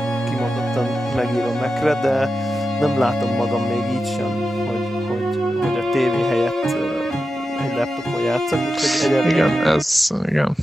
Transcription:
Already playing: A#2 C#4 C#5 G#5
0.38 C#4 C#5 F#5
0.47 G#5
0.58 F#5
0.67 G#5
0.76 F#5
0.85 G#5
0.95 F#5
1.05 G#5
1.15 F#5
1.25 G#5
1.35 F#5
1.45 G#5
1.55 F#5
2.17 G#2 C#4 C#5 F5
3.92 F4 C5
5.07 F#4
5.61 C#3 F4 C#5 G#5
6.13 C#3 G#5
6.63 C#3 D#4 G#5
7.10 C#3 C#4 F5 G#5
7.58 C#3 G#5
8.05 C#3 F4 G#5
8.52 C3 D#4 G#5
9.01 C3 G#5
9.48 C3 G#5

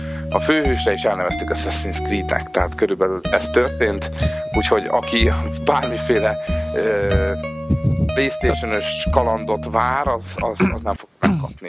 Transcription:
Already playing: D#2 C#5
0.32 D#5
0.65 D#2 F#5
1.30 D#2 D#4 F5
1.95 F#4 F#5
2.59 D#2
3.25 D#2 D#5
3.58 C#5
4.23 D#5
4.54 D#2 F#5
5.03 C#5
5.20 D#2
5.83 D#5
6.16 D#5
6.47 D#2 D#5
7.11 D#2 D#5
7.44 C#5
8.09 D#5
8.41 D#2 F5
8.74 D#5
9.06 D#2
10.06 F#2
10.39 F2
10.71 D#2

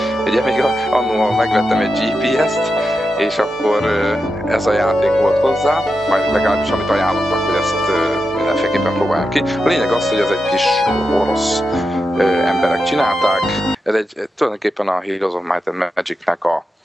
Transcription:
Already playing: D2 A3 F#4 A4 C#5 D5
0.19 A4
0.41 C#5 G5
0.63 A4
0.86 F#4 F#5
1.07 A3
1.29 A2
1.51 A3
1.72 A1 E5
1.93 D4
2.15 G4
2.36 A4
2.57 B4
2.77 D5
2.97 B4
3.17 D5
3.38 A4 D5
3.59 D4
3.80 E2
4.02 D4
4.23 G1
4.44 D4
4.64 F#4 C#5
4.84 A4
5.05 B4
5.25 D5
5.45 B4 F#5
5.65 D5
5.86 A4 E5
6.07 D4
6.27 D2
6.48 D4
6.68 G1 D5
6.90 D4
7.10 E4
7.31 A4
7.52 C5
7.73 A4
7.94 E4
8.14 A4
8.34 E4 C5
8.54 D4
8.74 G2
8.96 D4
9.16 B1
9.37 C#4
9.59 F#4 D#5
9.80 B4
10.01 C#5
10.24 B4
10.44 C#5 G#5
10.65 B4
10.87 D2 F#5
11.08 D4
11.30 E4
11.51 A4
11.72 F2
11.94 C4
12.16 G4 G5
12.37 A4
12.59 F5
12.80 C5
13.00 G5 C6
13.21 C5
13.43 G#1 A#5
13.64 C4

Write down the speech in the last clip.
Ugye még annól megvettem egy GPS-t, és akkor ez a játék volt hozzá, majd legalábbis amit ajánlottak, hogy ezt mindenféleképpen próbáljam ki. A lényeg az, hogy ez egy kis orosz emberek csinálták, ez egy tulajdonképpen a Heroes of Might and Magic-nek a,